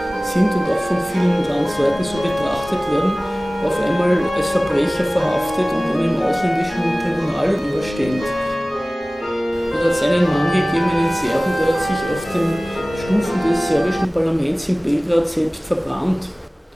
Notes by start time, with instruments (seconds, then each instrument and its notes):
Already playing: bassoon G#2, harpsichord A#3 C#4 G4, trumpet A#4, violin G5
0.13 harpsichord G2, bassoon G2, trumpet C5
0.63 harpsichord A#2, bassoon A#2, trumpet C#5
1.10 harpsichord C4 D#4 G#4
1.14 harpsichord G#2, bassoon G#2, trumpet A#4, violin G#5
1.64 harpsichord G#3, bassoon G#3, trumpet C5
2.11 harpsichord G#3 F4 G#4
2.15 harpsichord C#3, bassoon C#3, trumpet C#5
2.67 harpsichord F3, bassoon F3, trumpet G#4
3.17 bassoon G3, harpsichord G3, trumpet A#4, violin G#5
3.68 harpsichord G#3, bassoon G#3, trumpet C5
4.19 harpsichord G3, bassoon G3, trumpet C#5
4.69 bassoon F3, harpsichord F3, trumpet A#4
5.17 harpsichord D#3 F#4 C5, bassoon D#3, trumpet C5
5.45 trumpet C#5
5.70 bassoon A#2, harpsichord A#2
5.95 trumpet D#5
6.19 bassoon F#2, harpsichord F#2, violin D#5, trumpet F#5
6.69 harpsichord A#2, bassoon A#2, trumpet G#5
7.16 harpsichord G#3 F4 C#5
7.21 harpsichord C#3, bassoon C#3
7.72 harpsichord G#2, bassoon G#2
8.17 harpsichord A#3 F4 A#4, trumpet C#5
8.21 harpsichord C#3, bassoon C#3
8.71 bassoon C3, harpsichord C3, trumpet G#4
9.22 bassoon A#2, harpsichord A#2, trumpet A#4, violin F5
9.71 bassoon C3, harpsichord C3, trumpet C5
10.19 harpsichord B3 F4 G4, violin G5
10.23 bassoon D3, harpsichord D3, trumpet D5
10.73 bassoon G3, harpsichord G3, trumpet B4
11.20 harpsichord C4 E4 G4, violin G5
11.24 harpsichord E2, bassoon E2, trumpet C5
11.75 harpsichord C#2, bassoon C#2, trumpet G4
12.24 harpsichord C2, bassoon C2, trumpet G#4, violin E5
12.76 bassoon C#2, harpsichord C#2, trumpet A#4
13.22 bassoon E2, harpsichord A#3 C4 G4, violin G5
13.26 harpsichord E2, trumpet F4
13.76 bassoon C2, harpsichord C2, trumpet G4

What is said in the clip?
sind und auch von vielen Landsleuten so betrachtet werden, auf einmal als Verbrecher verhaftet und einem ausländischen Tribunal überstellt. Es hat seinen Mann gegeben, einen Serben, der hat sich auf den Stufen des serbischen Parlaments in Belgrad selbst verbrannt.